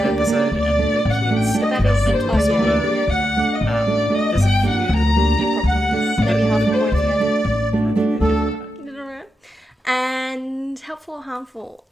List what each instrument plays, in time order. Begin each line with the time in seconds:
Already playing: upright bass D2, violin D5, accordion D5
0.04 nylon-string guitar A#3 D4 G4 A#4 D5
0.16 violin D5, accordion D5
0.27 nylon-string guitar A#3 D4 G4 A#4 D5, violin D5
0.35 accordion D5
0.52 upright bass D2, violin D5
0.60 accordion D5
0.78 nylon-string guitar A3 D4 F#4 A4 D5
1.05 upright bass A1
1.09 accordion F#5, violin F#5
1.30 nylon-string guitar A3 D4 F#4 A4 D5
1.36 accordion G5, violin G5
1.54 nylon-string guitar A3 D4 F#4 A4 D5
1.61 violin D#5, accordion D#5
1.79 upright bass G1, violin D5
1.85 accordion D5
2.06 nylon-string guitar A#3 D4 G4 A#4 D5
2.13 violin C5, accordion C5
2.33 upright bass D2, violin D5, accordion D5
2.59 nylon-string guitar A#3 D4 G4 A#4 D5
2.83 nylon-string guitar A#3 D4 G4 A#4 D5
3.07 upright bass D2, violin F#5, accordion F#5
3.37 nylon-string guitar A3 D4 F#4 A4 D5
3.52 accordion D#5, violin D#5
3.61 upright bass A1, accordion D5
3.66 violin D5
3.87 nylon-string guitar A3 D4 F#4 A4 D5
4.09 nylon-string guitar A3 D4 F#4 A4 D5
4.15 violin D#5, accordion D#5
4.35 upright bass G1
4.41 violin G5, accordion G5
4.62 nylon-string guitar A#3 D4 G4 A#4 D5
4.68 violin F#5, accordion F#5
4.89 upright bass D2
4.93 violin A#5, accordion A#5
5.16 nylon-string guitar A#3 D4 G4 A#4 D5
5.39 nylon-string guitar A#3 D4 G4 A#4 D5
5.63 upright bass D2
5.68 violin F#5, accordion F#5
5.91 nylon-string guitar A3 D4 F#4 A4 D5
6.18 upright bass A1, accordion D5, violin D5
6.42 nylon-string guitar A3 D4 F#4 A4 D5
6.66 nylon-string guitar A3 D4 F#4 A4 D5
6.71 accordion C5, violin C5
6.92 upright bass D2, accordion D5
6.96 violin D5
7.20 nylon-string guitar A3 D4 F#4 A4 D5
7.45 upright bass A1
7.73 nylon-string guitar A3 D4 F#4 A4 D5
7.95 nylon-string guitar A3 D4 F#4 A4 D5
8.20 upright bass D2, nylon-string guitar A3 D4 F#4 A4, accordion A4, violin A4